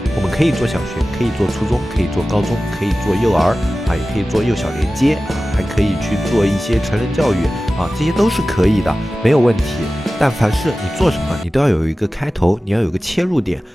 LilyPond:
<<
  \new Staff \with { instrumentName = "Harmonica" } { \time 4/4 \key d \major \tempo 4 = 126 d''4. b'8 a'8 fis'8 a'8 a'8 | r4 a''2 fis''16 e''8 d''16 | e''8 r4 d''16 fis''16 a''4 fis''8 e''16 e''16~ | e''8 d''2 r8 d''16 e''16 a''8 |
b''16 d'''16 b''2. r8 | d''8 e''4 fis''8 a''8 fis''8 e''8 e''8 | }
  \new Staff \with { instrumentName = "Upright piano" } { \time 4/4 \key d \major <e' g' b'>8 r8 <e' g' a'>8 r8 <e' a' cis''>8 <e' a' cis''>8 <e' a' cis''>8 r8 | <e' fis' d''>8 r8 <e' fis' d''>8 r8 <fis' b' d''>8 <fis' b' e''>8 <fis' b' d''>8 r8 | <g' b' e''>8 r8 <g' b' d''>8 r8 <a' cis'' e''>8 <a' cis'' e''>8 <a' cis'' e''>8 r8 | <fis' d'' e''>8 r8 <fis' d'' e''>8 r8 <fis' b' d''>8 <fis' b' d''>8 <fis' b' d''>8 r8 |
<g' b' e''>8 r8 <g' b' e''>8 r8 <a' cis'' e''>8 <a' cis'' e'' a''>8 <a' cis'' e''>8 fis''8 | <fis' d'' e''>8 r8 <fis' d'' e''>8 r8 <fis' d'' e''>8 r8 <fis' d'' e''>8 r8 | }
  \new Staff \with { instrumentName = "Steel-string acoustic guitar" } { \time 4/4 \key d \major <b, e b e' g'>4. <b e' g'>8 <e a cis' a'>8 <a cis' a'>8 <e cis' a'>8 <a cis' a'>8 | <d e a d' fis'>4. <a d' fis'>8 <fis b d' fis'>8 <b d' fis'>8 <fis b d' fis'>8 <b d' fis'>8 | <b, e b e' g'>4. <b e' g'>8 <e a cis' a'>8 <a cis' a'>8 <e a cis' a'>8 <a cis' a'>8 | <d e a d' fis'>4. <a d' fis'>8 <fis b d' fis'>8 <b d' fis'>8 <fis b d' fis'>8 <b d' fis'>8 |
<b, e b e' g'>4. <b e' g'>8 <a cis' e' a'>8 <a cis' e' a'>8 <a cis' e' a'>8 <a cis' e' a'>8 | <d e a e' fis'>8 <a e' fis'>8 <e a e' fis'>4 <d e a e' fis'>4 <e a e' fis'>4 | }
  \new Staff \with { instrumentName = "Overdriven electric guitar" } { \time 4/4 \key d \major <b, e g b g'>2 <cis e a cis' e'>2 | <d a d' fis'>2 <b, fis b d' fis'>2 | <b, e g b g'>2 <cis e a cis' e'>2 | <d a d' fis'>2 <b, fis b d' fis'>2 |
<b, e g b e'>2 <a, e a cis' e'>2 | <d fis a d' fis'>8 <a d' fis'>8 <d fis a d' fis'>8 <a d' fis'>8 <fis a d' fis'>8 <a d' fis'>8 <d fis a d' fis'>8 <a d' fis'>8 | }
  \new Staff \with { instrumentName = "Fingered electric bass" } { \clef bass \time 4/4 \key d \major b,,8 b,,4. cis,8 cis,8 cis,4 | d,8 a,,4. b,,8 b,,8 b,,4 | b,,8 b,,4. cis,8 cis,8 cis,4 | d,8 a,,4. b,,8 b,,8 b,,4 |
b,,8 b,,4. a,,8 a,,8 r4 | d,8 d,8 r2 d,4 | }
  \new DrumStaff \with { instrumentName = "Drums" } \drummode { \time 4/4 <hh bd>8 hh8 <hh sn>8 hh8 <hh bd>8 hh8 <hh sn>8 <hh bd>8 | <hh bd>8 hh8 <hh sn>8 hh8 <hh bd>8 hh8 <hh sn>8 <hh bd>8 | <hh bd>8 hh8 <hh sn>8 hh8 <hh bd>8 hh8 <hh sn>8 <hh bd>16 sn16 | <hh bd>8 hh8 <hh sn>8 hh8 <hh bd>8 hh8 <hh sn>8 <hh bd>16 sn16 |
<hh bd>8 hh8 <hh sn>8 hh8 <hh bd>8 hh8 r4 | <cymc bd>8 cymr8 <cymr sn>8 cymr8 <bd cymr>8 cymr8 <bd cymr sn>16 sn16 cymr8 | }
>>